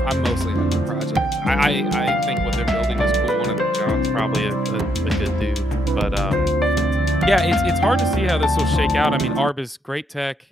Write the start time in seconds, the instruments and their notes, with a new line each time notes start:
Already playing: fm electric piano D3 C4 D4 E4 F4, analog synth pad D3 F3 A3 C4, grand piano C5
0.11 sub bass F2, open hi-hat, shaker
0.25 kick, snare, low conga, shaker
0.41 open hi-hat, high bongo, shaker
0.54 fm electric piano D3 D4 E4 F4, high conga
0.58 fm electric piano D5
0.71 open hi-hat, low conga, shaker
0.86 shaker
1.01 open hi-hat, shaker
1.15 grand piano G5, kick, low conga
1.32 open hi-hat, shaker
1.44 analog synth pad D3 G3 D5, fm electric piano G3 D4 F4 A4 B4, kick, shaker
1.62 open hi-hat, low conga, shaker
1.91 open hi-hat, low conga, shaker
2.07 grand piano F5, low conga, shaker
2.23 open hi-hat, shaker
2.37 sub bass G1, kick, low conga
2.53 sub bass B1, open hi-hat, low conga, shaker
2.67 grand piano E5, kick, snare, shaker
2.83 open hi-hat, shaker
2.91 grand piano E5
2.95 fm electric piano G3 D4 F4 A4, high conga, low conga
2.99 fm electric piano D5, grand piano D5
3.14 open hi-hat, shaker
3.28 grand piano B4, high bongo, shaker
3.44 open hi-hat, low conga, shaker
3.58 grand piano C5, high bongo
3.75 open hi-hat, shaker
3.86 fm electric piano C3 C4 D4 E4, analog synth pad C3 E4, kick, low conga, shaker
3.90 fm electric piano C5
4.05 open hi-hat, shaker
4.18 high bongo, high conga
4.35 open hi-hat, high bongo, low conga, shaker
4.50 shaker
4.66 open hi-hat, shaker
4.79 sub bass C2, kick, high bongo, low conga
4.95 sub bass E2, open hi-hat, high conga, shaker
5.10 kick, snare, shaker
5.26 open hi-hat, high bongo, low conga, shaker
5.40 sub bass C2, kick, high conga
5.56 open hi-hat, shaker
5.71 low conga, shaker
5.85 fm electric piano C3 C4 D4 E4 B4, open hi-hat, shaker
6.01 sub bass G1, kick, high conga, low conga
6.17 open hi-hat, low conga, shaker
6.30 sub bass D2, fm electric piano D3 C4 D4 F4, analog synth pad D3 F3 A3 C4, grand piano C5, kick, low conga, shaker
6.34 fm electric piano C5
6.47 open hi-hat, shaker
6.62 grand piano D5
6.77 open hi-hat, low conga, shaker
6.92 shaker
7.07 open hi-hat, shaker
7.21 sub bass A1, grand piano F5, kick, low conga
7.36 sub bass F2, open hi-hat, shaker
7.51 grand piano F5, kick, snare, shaker
7.69 open hi-hat, low conga, shaker
7.81 fm electric piano D3 D4 E4 F4, grand piano G5, high conga
7.85 fm electric piano D5
7.99 open hi-hat, shaker
8.13 sub bass D2, high bongo, low conga, shaker
8.29 open hi-hat, shaker
8.43 grand piano A5, high bongo
8.59 open hi-hat, low conga, shaker
8.71 fm electric piano D3 D4 E4 F4, kick, shaker
8.76 fm electric piano C5
8.90 open hi-hat, shaker
9.04 high bongo, low conga
9.20 open hi-hat, high bongo, low conga, shaker
9.35 shaker